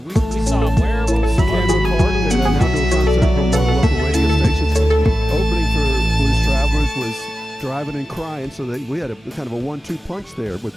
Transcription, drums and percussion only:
0.16 kick, shaker
0.31 shaker
0.46 shaker
0.77 kick, shaker
1.08 shaker
1.38 kick, shaker
1.69 shaker
1.99 kick, shaker
2.31 shaker
2.61 kick, shaker
2.76 shaker
2.92 shaker
3.22 kick, shaker
3.53 shaker
3.83 kick, shaker
4.14 shaker
4.44 kick, shaker
4.75 shaker
5.06 kick

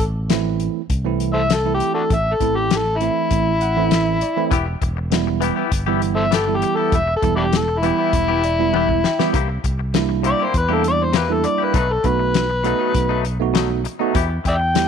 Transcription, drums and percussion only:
0.00 kick, closed hi-hat
0.30 snare, closed hi-hat
0.60 closed hi-hat
0.90 kick, closed hi-hat
1.20 closed hi-hat
1.50 snare, closed hi-hat
1.80 closed hi-hat
2.10 kick, closed hi-hat
2.40 kick, closed hi-hat
2.71 snare, closed hi-hat
3.01 closed hi-hat
3.31 kick, closed hi-hat
3.61 closed hi-hat
3.91 snare, closed hi-hat
4.21 closed hi-hat
4.51 kick, closed hi-hat
4.82 kick, closed hi-hat
5.12 snare, closed hi-hat
5.42 closed hi-hat
5.72 kick, closed hi-hat
6.02 closed hi-hat
6.32 snare, closed hi-hat
6.62 closed hi-hat
6.92 kick, closed hi-hat
7.22 kick, closed hi-hat
7.53 snare, closed hi-hat
7.83 closed hi-hat
8.13 kick, closed hi-hat
8.44 closed hi-hat
8.74 high tom
8.89 kick
9.04 snare
9.20 snare
9.34 kick, closed hi-hat
9.64 kick, closed hi-hat
9.94 snare, closed hi-hat
10.24 closed hi-hat
10.54 kick, closed hi-hat
10.84 closed hi-hat
11.13 snare, closed hi-hat
11.44 closed hi-hat
11.74 kick, closed hi-hat
12.04 kick, closed hi-hat
12.34 snare, closed hi-hat
12.64 closed hi-hat
12.95 kick, closed hi-hat
13.25 closed hi-hat
13.55 snare, closed hi-hat
13.85 closed hi-hat
14.15 kick, closed hi-hat
14.45 kick, closed hi-hat
14.75 snare, closed hi-hat

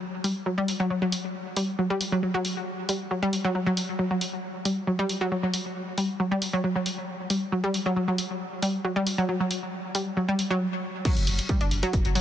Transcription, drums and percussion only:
0.24 open hi-hat
0.68 open hi-hat
1.12 open hi-hat
1.57 open hi-hat
2.01 open hi-hat
2.45 open hi-hat
2.89 open hi-hat
3.33 open hi-hat
3.77 open hi-hat
4.21 open hi-hat
4.65 open hi-hat
5.09 open hi-hat
5.54 open hi-hat
5.98 open hi-hat
6.42 open hi-hat
6.86 open hi-hat
7.30 open hi-hat
7.74 open hi-hat
8.18 open hi-hat
8.62 open hi-hat
9.07 open hi-hat
9.51 open hi-hat
9.95 open hi-hat
10.39 open hi-hat
11.05 kick, closed hi-hat, crash
11.17 closed hi-hat
11.27 open hi-hat
11.39 closed hi-hat
11.49 kick, closed hi-hat
11.61 closed hi-hat
11.71 open hi-hat
11.83 closed hi-hat
11.93 kick, closed hi-hat
12.05 closed hi-hat
12.15 open hi-hat

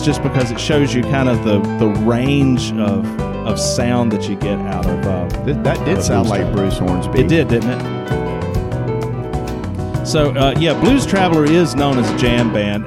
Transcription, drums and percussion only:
0.11 cajon bass, cajon slap
0.41 cajon slap, clap
0.56 cajon slap, clap
0.72 cajon bass
1.03 cajon slap
1.18 cajon bass
1.34 cajon bass
1.64 cajon slap
1.80 cajon slap
1.95 cajon bass
2.26 cajon slap
2.42 cajon bass
2.57 cajon bass
2.88 cajon slap
3.19 cajon bass
3.49 cajon slap
3.65 cajon bass
3.80 cajon bass, cajon slap
4.11 cajon slap
4.26 cajon slap
4.41 cajon bass
4.72 cajon slap
4.87 cajon bass
5.03 cajon bass
5.34 cajon bass, cajon slap
5.49 cajon slap
5.65 cajon bass
5.96 cajon slap
6.11 cajon bass
6.26 cajon bass, cajon slap
6.57 cajon slap
6.88 cajon bass
7.18 cajon slap
7.34 cajon bass
7.49 cajon bass
7.80 cajon slap
8.11 cajon bass
8.26 cajon slap
8.42 cajon slap
8.57 cajon bass
8.72 cajon bass, cajon slap
9.03 cajon slap
9.33 cajon bass
9.64 cajon slap
9.79 cajon bass
9.94 cajon bass
10.25 cajon slap
10.41 cajon slap
10.56 cajon bass
10.70 clap
10.86 cajon slap, clap
11.02 cajon bass
11.16 clap
11.47 cajon slap, clap
11.78 cajon bass
11.93 cajon slap, clap
12.08 cajon slap, clap
12.24 cajon bass
12.38 clap

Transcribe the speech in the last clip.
just because it shows you kind of the the range of of sound that you get out of. Uh, Th- that did of sound Blues like Traveler. Bruce Hornsby. It did, didn't it? So, uh, yeah, Blues Traveler is known as a jam band,